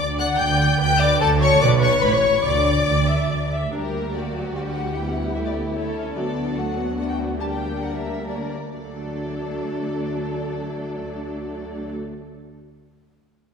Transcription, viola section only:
Already playing: D5
0.80 B4
1.20 A4
1.61 B4
2.02 C#5
2.44 D5
2.87 D5
3.09 E5
3.30 D5
3.52 E5
3.72 G3 D4
3.94 A#3
4.14 A#3
4.34 F#3
4.55 G3
4.95 G3 B3
5.35 A3
5.75 A3
5.95 C#4
6.16 F#3 B3
6.37 F#3
6.56 A3
6.76 B3
6.97 A3
7.40 G3 A#3
8.28 G3 A#3
8.75 F#3 A3

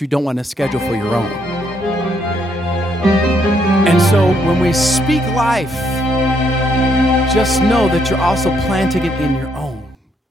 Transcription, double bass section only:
0.60 C2
1.01 C2
1.41 C2
1.81 F2
2.21 F2
2.62 F2
3.02 D#2
3.43 F2
3.85 G2
4.28 C2
5.69 C2

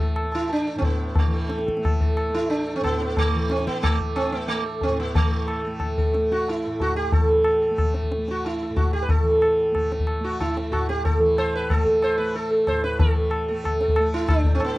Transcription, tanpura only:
Already playing: A2 E3 A3
0.24 A3
0.75 A2
1.25 E3
1.78 A3
2.29 A3
2.80 A2
3.33 E3
3.83 A3
4.35 A3
4.87 A2
5.16 E3
5.67 A3
6.17 A3
6.66 A2
7.18 E3
7.71 A3
8.18 A3
8.70 A2
9.20 E3
9.72 A3
10.20 A3
10.70 A2
11.19 E3
11.71 A3
12.19 A3
12.69 A2
13.01 E3
13.51 A3
14.00 A3
14.48 A2

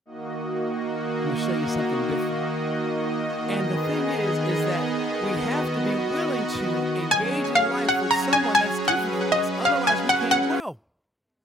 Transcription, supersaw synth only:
0.06 D#3 A#3 F#4 D#5
3.58 B3 G#4
5.35 F#4
7.11 F#3 C#4 G#4 C#5
8.88 B4

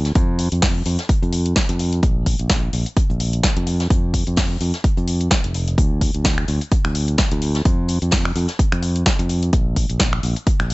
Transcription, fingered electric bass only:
Already playing: D2
0.16 F2
0.52 F2
0.86 F2
1.22 F2
1.69 F2
2.03 A#1
2.39 A#1
2.73 A#1
3.10 A#1
3.57 F2
3.90 F2
4.27 F2
4.61 F2
4.97 F2
5.44 F1
5.78 D2
6.15 D2
6.48 D2
6.85 D2
7.32 D2
7.65 F2
8.02 F2
8.36 F2
8.72 F2
9.19 F2
9.53 A#1
9.90 A#1
10.23 A#1
10.60 A#1

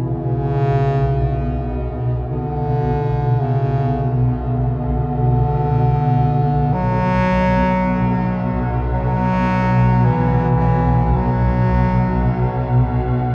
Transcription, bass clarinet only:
0.04 C#3
2.30 D3
3.40 C#3
4.50 D3
6.73 F#3
8.93 F#3
10.05 E3
11.17 F#3

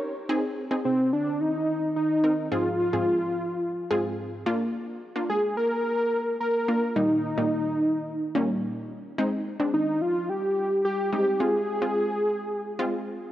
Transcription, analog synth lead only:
Already playing: C#5
0.85 C4
1.13 D4
1.41 D#4
1.96 D#4
2.52 F4
5.29 G#4
5.57 A#4
6.40 A#4
6.96 D#4
9.74 D#4
10.01 F4
10.29 G4
10.85 G4
11.13 G4
11.40 G#4

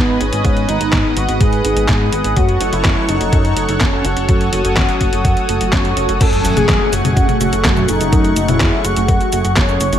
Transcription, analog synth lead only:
Already playing: B3
0.21 C#4
0.69 D#4
1.17 F#4
1.41 G#4
2.13 G#4
2.37 F#4
2.73 E4
3.09 D#4
3.81 C#4
4.05 F#4
5.73 C#5
6.21 A4
6.57 G#4
6.93 F#4
7.41 F#4
7.89 D#4
8.49 E4
8.85 F#4
9.57 C#5

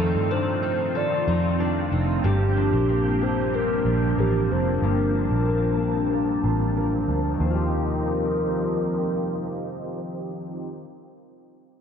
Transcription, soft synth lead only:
Already playing: A4
0.32 C5
0.97 D5
2.26 G4
3.23 C5
3.55 A#4
4.19 G4
4.51 C5
4.84 A#4
7.42 A#4

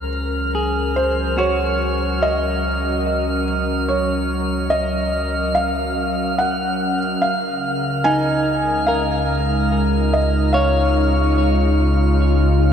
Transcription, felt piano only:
0.96 C5
1.38 C#5
2.22 D#5
3.89 C#5
4.70 D#5
5.55 F5
6.38 F#5
7.22 F5
8.04 G#5
8.87 F5
10.13 D#5
10.53 F5

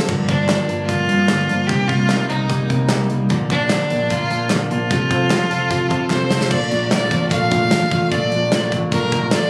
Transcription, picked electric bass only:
0.09 G1
0.29 G1
0.69 G1
0.89 G1
1.09 G2
1.29 G1
1.50 G1
1.69 C2
1.89 C2
2.30 C2
2.49 C2
2.70 C3
2.89 C2
3.10 C2
3.30 A#1
3.50 A#1
3.91 A#1
4.11 A#1
4.31 A#2
4.51 A#1
4.72 A#1
4.91 F1
5.11 F1
5.51 F1
5.71 F1
5.91 F2
6.11 F1
6.30 F1
6.51 A#1
6.71 A#1
6.91 A#1
7.11 A1
7.31 A#1
7.52 A#1
7.71 A1
7.92 A1
8.12 A#1
8.32 A#1
8.52 A#1
8.72 A1
8.92 A#1
9.12 A#1
9.32 A1

